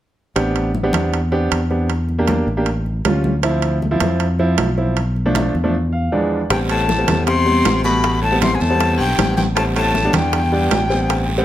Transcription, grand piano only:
0.36 B3 C4 D4 G4
0.83 B3 C4 D4 G4
1.32 B3 C4 D4 G4
1.70 B3 C4 D4 G4
2.19 A#3 D4 G4
2.57 A#3 D4 G4
3.05 G3 C#4 F4
3.43 F3 C4 E4
3.91 F3 C4 E4
4.39 F3 C4 E4
4.77 F3 C4 E4
5.26 F3 A3 D4
5.64 F3 A3 D4
5.92 F5
6.12 E2 F3 G#3 D4 D5
6.50 G3 B3 C4
6.98 G3 B3 C4
7.46 G3 B3 C4
7.84 G3 A3 B3
8.32 G3 B3 C4
8.70 G3 B3 C4
9.18 G3 B3 C4
9.57 G3 B3 C4
10.04 G3 B3 D4
10.52 G3 B3 D4
10.90 G3 B3 C4
11.38 G3 B3 C4

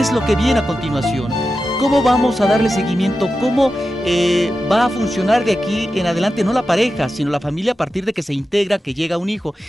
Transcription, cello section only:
Already playing: A2
0.20 D3
0.76 A2
1.31 D2
1.86 D2
2.41 D2
3.00 D2
3.65 D2

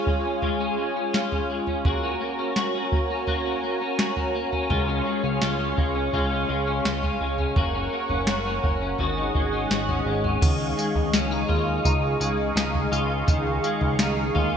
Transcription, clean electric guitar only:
Already playing: C#4 F4
0.07 G#3
0.25 C#4
0.43 G#3 F4
0.60 C#4
0.78 G#3
0.96 C#4
1.13 F4
1.32 C#4
1.50 G#3
1.68 C#4
1.86 A#3 F#4
2.03 C#4
2.21 A#3
2.39 C#4
2.57 F#4
2.75 C#4
2.92 A#3
3.10 C#4
3.27 A#3 F#4
3.46 C#4
3.63 A#3
3.81 C#4
3.99 F#4
4.17 C#4
4.35 A#3
4.53 C#4
4.70 G#3 F4
4.88 C#4
5.06 G#3
5.24 C#4
5.42 F4
5.60 C#4
5.77 G#3
5.95 C#4
6.13 G#3 F4
6.32 C#4
6.49 G#3
6.67 C#4
6.85 F4
7.03 C#4
7.21 G#3
7.39 C#4
7.57 A#3 F#4
7.75 C#4
7.93 A#3
8.10 C#4
8.28 F#4
8.46 C#4
8.63 A#3
8.81 C#4
8.99 D#3 F#4
9.17 C#4
9.35 G#3
9.53 C#4
9.71 F#4
9.88 C#4
10.07 G#3
10.24 C#4
10.42 D#3
10.77 G#3
11.13 C#4
11.31 D#4
11.48 F4
11.85 D#4
12.20 G#3
12.56 D#4
12.92 F4
13.27 D#3
13.64 G#3
13.99 D#4
14.35 F4

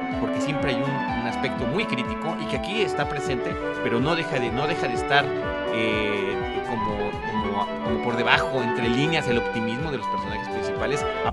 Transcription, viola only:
Already playing: C4
0.41 C#4
0.86 B3
1.30 B3
1.76 A3
2.71 F#4
2.94 A4
3.17 F#4
3.40 A4
3.63 B4
3.86 G4
4.08 B4
4.31 G4
4.54 A4
4.76 F#4
4.98 A4
5.20 F#4
5.42 D4
5.64 F#4
5.87 D4
6.09 F#4
6.55 G4
6.99 G#4
7.43 G4
7.88 F#4
8.10 G4
8.57 F#4
9.05 B4
10.47 G4
10.93 A4

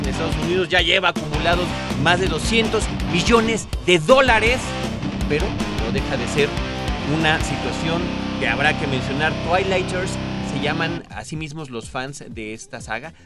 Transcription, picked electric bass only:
0.04 C1
0.12 G1
0.32 D#1
0.49 C1
1.34 C1
1.52 C1
1.70 C2
1.88 C1
2.07 C1
2.15 C1
2.26 C1
2.34 C1
2.45 A#1
2.52 C1
2.61 G#1
2.82 F1
2.89 C1
2.99 C1
3.07 G1
3.27 D#1
3.44 C1
4.28 C1
4.46 C1
4.63 C2
4.82 C1
5.00 C1
5.10 C1
5.21 C1
5.30 C1
5.39 A#1
5.48 C1
5.58 G#1
5.78 F1
5.87 C1
5.98 D1
6.15 C1
6.36 A#1
6.57 C2
6.88 G1
6.98 F1
7.20 D1
7.30 D#1
7.40 C1

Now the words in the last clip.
En Estados Unidos ya lleva acumulados más de 200 millones de dólares. Pero pues no deja de ser una situación que habrá que mencionar. Twilighters se llaman a sí mismos los fans de esta saga.